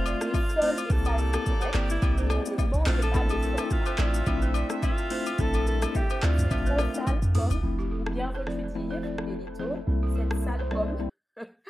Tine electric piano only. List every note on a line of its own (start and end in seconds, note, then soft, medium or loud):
0.00 0.17 A3 loud
0.00 0.17 C4 medium
0.00 0.18 F4 loud
0.00 0.18 E5 medium
0.21 0.39 A3 medium
0.21 0.39 C4 medium
0.21 0.39 E4 medium
0.21 0.39 F4 medium
0.62 0.82 A3 medium
0.62 0.82 C4 medium
0.62 0.82 E4 medium
0.62 0.82 F4 medium
0.90 1.30 A#3 loud
0.90 1.30 C4 medium
0.90 1.30 E4 medium
0.90 1.30 G4 loud
1.33 1.51 A#3 medium
1.33 1.51 C4 medium
1.33 1.51 E4 medium
1.33 1.52 G4 medium
1.74 1.94 A#3 medium
1.74 1.94 C4 medium
1.74 1.94 E4 medium
1.74 1.94 G4 medium
2.02 2.42 A#3 loud
2.02 2.42 C4 medium
2.02 2.42 E4 medium
2.02 2.42 G4 loud
2.45 2.63 A#3 medium
2.45 2.63 C4 medium
2.45 2.64 E4 medium
2.45 2.64 G4 medium
2.86 3.06 A3 medium
2.86 3.06 C4 medium
2.86 3.06 D4 medium
2.86 3.06 E4 medium
3.14 3.54 A3 loud
3.14 3.54 C4 medium
3.14 3.54 D4 medium
3.14 3.54 E4 loud
3.58 3.76 A3 medium
3.58 3.76 C4 medium
3.58 3.76 D4 medium
3.58 3.76 E4 medium
3.98 4.18 A3 medium
3.98 4.18 C4 medium
3.98 4.18 D4 medium
3.98 4.18 E4 medium
4.26 4.66 A3 loud
4.26 4.66 C4 medium
4.26 4.66 D4 medium
4.26 4.66 E4 loud
4.70 4.88 A3 medium
4.70 4.88 C4 medium
4.70 4.88 D4 medium
4.70 4.88 E4 medium
5.10 5.30 A3 medium
5.10 5.30 C4 medium
5.10 5.30 D4 medium
5.10 5.30 E4 medium
5.38 5.78 A3 medium
5.38 5.78 C4 medium
5.38 5.78 D4 medium
5.38 5.79 E4 loud
5.82 6.00 A3 medium
5.82 6.00 C4 medium
5.82 6.00 D4 medium
5.82 6.00 E4 medium
6.23 6.42 A3 medium
6.23 6.42 C4 medium
6.23 6.43 D4 medium
6.23 6.43 E4 medium
6.50 6.90 A3 loud
6.50 6.90 C4 medium
6.50 6.91 D4 medium
6.50 6.91 E5 loud
6.94 7.12 A3 medium
6.94 7.12 C4 medium
6.94 7.12 D4 medium
6.94 7.12 E4 medium
7.35 7.54 A3 medium
7.35 7.55 C4 medium
7.35 7.55 D4 medium
7.35 7.55 E4 medium
7.63 8.02 F3 medium
7.63 8.03 A3 medium
7.63 8.03 C4 medium
7.63 8.03 E4 loud
8.06 8.24 F3 medium
8.06 8.24 A3 medium
8.06 8.24 C4 medium
8.06 8.24 E4 medium
8.47 8.67 F3 medium
8.47 8.67 A3 medium
8.47 8.67 C4 medium
8.47 8.67 E4 medium
8.75 9.15 F3 medium
8.75 9.15 A3 medium
8.75 9.15 C4 medium
8.75 9.15 E4 loud
9.18 9.36 F3 medium
9.18 9.36 A3 medium
9.18 9.36 C4 medium
9.18 9.37 E4 medium
9.59 9.79 F3 medium
9.59 9.79 A3 medium
9.59 9.79 C4 medium
9.59 9.79 E4 medium
9.87 10.27 G3 medium
9.87 10.27 A#3 medium
9.87 10.27 C4 medium
9.87 10.27 E4 medium
10.30 10.48 G3 medium
10.30 10.48 A#3 medium
10.30 10.49 C4 medium
10.30 10.49 E4 medium
10.71 10.91 G3 medium
10.71 10.91 A#3 medium
10.71 10.91 C4 medium
10.71 10.91 E4 medium
10.99 11.10 G3 medium
10.99 11.10 A#3 medium
10.99 11.10 C4 medium
10.99 11.10 E4 loud